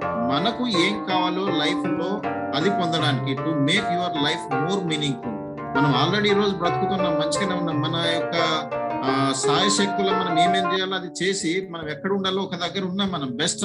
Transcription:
<<
  \new Staff \with { instrumentName = "Lute" } { \time 3/4 \key g \minor \tempo 4 = 84 r2. | r2. | g'4.~ g'16 bes'16 a'8 g'8 | fis'8 d'8 c'4 d'16 bes16 c'8 |
d'16 ees'16 g'8 aes'16 c''16 bes'8 a'16 f'16 g'16 f'16 | }
  \new Staff \with { instrumentName = "Lute" } { \clef bass \time 3/4 \key g \minor << { d'4 c'4 c'4 | bes2. | bes2 a4 | a2 bes4 |
bes2 bes4 | } \\ { f,8 a,8 ees8 ees'8 d8 fis8 | g,8 bes,8 c8 d8 bes,8 a,8 | ees8 bes,8 g,8 bes,8 c8 a,8 | c8 ees8 d8 c8 bes,8 bes8 |
bes,8 c8 d8 f8 ees8 g8 | } >> }
>>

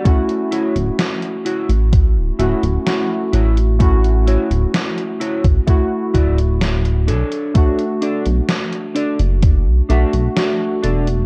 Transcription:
<<
  \new Staff \with { instrumentName = "Clean electric guitar" } { \time 4/4 \key d \major \tempo 4 = 64 r8 <e' fis' cis''>16 r8. <e' fis' cis''>16 r8. <e' fis' cis''>16 r8. <e' fis' cis''>16 r16 | r8 <e' fis' cis''>16 r8. <e' fis' cis''>16 r8. <e' fis' d''>16 r8. <d' a' cis''>8~ | <d' a' cis''>8 <d' a' d''>16 r8. <d' a' d''>16 r8. <d' a' e''>16 r8. <d' a' d''>16 r16 | }
  \new Staff \with { instrumentName = "Synth keys" } { \time 4/4 \key d \major <a cis' e' fis'>2~ <a cis' e' fis'>8 <a cis' e' fis'>8 <a cis' e' fis'>4 | <a cis' e' fis'>2 <a e' fis'>4. r8 | <a d' fis'>2~ <a d' fis'>8 <a d' fis'>8 <a d' fis'>4 | }
  \new Staff \with { instrumentName = "Analog synth bass" } { \clef bass \time 4/4 \key d \major r8. d,,16 r8. a,,8 d,,16 d,,16 d,,16 r8 a,,8~ | a,,8 r16 d,,16 r8. a,,16 r8 d,,4 b,,16 r16 | r8. b,,16 r8. fis,,8 b,,16 b,,16 b,,16 r8 e,,8 | }
  \new DrumStaff \with { instrumentName = "Drums" } \drummode { \time 4/4 <hh bd>16 hh16 hh16 hh16 <hh sn>16 hh16 hh16 hh16 <hh bd>8 hh16 hh16 <hh sn>8 hh16 hh16 | <hh bd>16 hh16 hh16 hh16 <hh sn>16 hh16 hh16 <hh bd>16 <hh bd>8 <hh bd>16 hh16 <hh sn>16 hh16 hh16 hh16 | <hh bd>16 hh16 hh16 hh16 <hh sn>16 hh16 hh16 hh16 <hh bd>8 hh16 hh16 <hh sn>8 hh16 hh16 | }
>>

